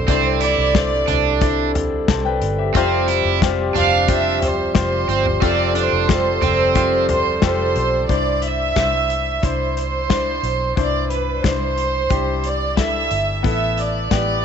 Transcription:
Already playing: D3 G3 C4 D4 E4 B4 C5
0.08 C2 G2 C4 D4 E4 C5 D5, kick, closed hi-hat
0.41 E4 D5, closed hi-hat
0.58 C2
0.75 D4 E4 C5, kick, snare, closed hi-hat
1.07 C2 D4 E4 D5, closed hi-hat, floor tom
1.41 D4 E4 D5, kick, closed hi-hat
1.75 closed hi-hat, floor tom
2.08 C2 C5 A5, kick, snare, closed hi-hat
2.25 B4 G5
2.42 G1, closed hi-hat
2.58 G4 E5
2.74 F1 C3 F3 C4 F4 G4 C5, kick, closed hi-hat
3.08 E4, closed hi-hat
3.25 F1
3.42 F4 G4 C5, kick, snare, closed hi-hat
3.75 F1 D4 F4 G4 C5 F5, closed hi-hat, floor tom
4.08 F4 G4 C5 E5, kick, closed hi-hat
4.42 C5, closed hi-hat, floor tom
4.74 F1 F4 G4 C5, kick, snare, closed hi-hat
5.08 G1 C4, closed hi-hat
5.26 floor tom
5.41 F1 C3 C4 F4 G4 A4 D5, kick, closed hi-hat
5.75 D4 C5, closed hi-hat
5.93 F1
6.09 F4 G4 A4, kick, snare, closed hi-hat
6.42 F1 C4 F4 G4 C5, closed hi-hat, floor tom
6.75 F4 G4 C5, kick, closed hi-hat
7.09 C5, closed hi-hat, floor tom
7.42 F1 F4 G4 A4 C5, kick, snare, closed hi-hat
7.76 B1, closed hi-hat
8.09 C2 G2 D4 E4 C5 D5, kick, closed hi-hat
8.42 E5, closed hi-hat
8.76 C2 D4 E4 C5, kick, snare, closed hi-hat
9.10 closed hi-hat
9.43 C2 D4 E4 C5, kick, closed hi-hat
9.77 C5, closed hi-hat
10.10 D4 E4 C5, kick, snare, closed hi-hat
10.43 B1, closed hi-hat
10.76 C2 G2 D4 E4 C5 D5, kick, closed hi-hat
11.10 B4, closed hi-hat
11.43 C2 D4 E4 C5, kick, snare, closed hi-hat
11.78 closed hi-hat
12.10 C2 D4 E4 G4, kick, closed hi-hat
12.44 D5, closed hi-hat
12.76 D4 E4 A4 E5, kick, snare, closed hi-hat
13.11 G1, closed hi-hat
13.43 A1 B3 E4 A4 E5, kick, closed hi-hat
13.78 D5, closed hi-hat
14.11 A1 B3 E4 G4, kick, snare, closed hi-hat

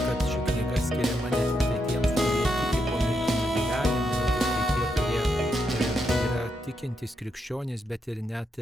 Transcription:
Already playing: B1 B2 F#3 B3 D#4 F#4 A#4 D#5
0.07 muted clean electric guitar stroke
0.20 C#2, kick, closed hi-hat, tambourine
0.35 muted clean electric guitar stroke
0.47 B1 D#4 F#4 A#4 D#5, kick, closed hi-hat
0.63 muted clean electric guitar stroke
0.76 D#2, muted clean electric guitar stroke, kick, closed hi-hat, tambourine
0.91 D#4 F#4 A#4 D#5
1.04 B1, muted clean electric guitar stroke, snare, closed hi-hat, tambourine
1.20 muted clean electric guitar stroke
1.32 B1 B2 G#3 B3 E4 G#4 D#5, open hi-hat, tambourine
1.48 muted clean electric guitar stroke, closed hi-hat
1.60 B3 E4 G#4 D#5, kick, closed hi-hat, tambourine
1.76 muted clean electric guitar stroke
1.88 B1, muted clean electric guitar stroke, closed hi-hat, tambourine
2.04 B3 E4 G#4 D#5, kick, closed hi-hat
2.16 B1 B3 E4 G#4 D#5, snare, closed hi-hat, tambourine
2.31 muted clean electric guitar stroke
2.44 B1 F#4, kick, closed hi-hat, tambourine
2.60 muted clean electric guitar stroke
2.72 B1 E4, muted clean electric guitar stroke, kick, closed hi-hat
2.87 B3 E4 G#4 D#5
3.00 A#1 B3 E4 G#4 D#5, kick, closed hi-hat, tambourine
3.15 muted clean electric guitar stroke
3.28 B1, muted clean electric guitar stroke, snare, closed hi-hat, tambourine
3.44 muted clean electric guitar stroke
3.56 B1 B3 E4 G#4 D#5, open hi-hat, tambourine
3.72 B3 E4 G#4 D#5, closed hi-hat
3.84 B1 B2 B3 D#4 F#4 A#4 D#5, kick, closed hi-hat, tambourine
4.12 B1, muted clean electric guitar stroke, closed hi-hat, tambourine
4.28 D#4 F#4 A#4 D#5, kick
4.40 B1 B3 F#4 A#4 F#5, muted clean electric guitar stroke, snare, closed hi-hat, tambourine
4.56 muted clean electric guitar stroke
4.68 C#2, kick, closed hi-hat, tambourine
4.84 muted clean electric guitar stroke
4.96 B1 D#4 F#4 G#4 A#4 D#5, kick, closed hi-hat, tambourine
5.11 muted clean electric guitar stroke
5.24 D#2, muted clean electric guitar stroke, kick, closed hi-hat, tambourine
5.39 D#4 F#4 A#4 D#5
5.52 B1, muted clean electric guitar stroke, snare, tambourine
5.67 muted clean electric guitar stroke, snare
5.80 B1 D#4 F#4 A#4 D#5, snare, tambourine
5.95 D#4 F#4 A#4 D#5, snare
6.08 B1 D#3 A#3 B3 D#4 F#4 A#4 B4 D#5, snare, floor tom, tambourine, splash

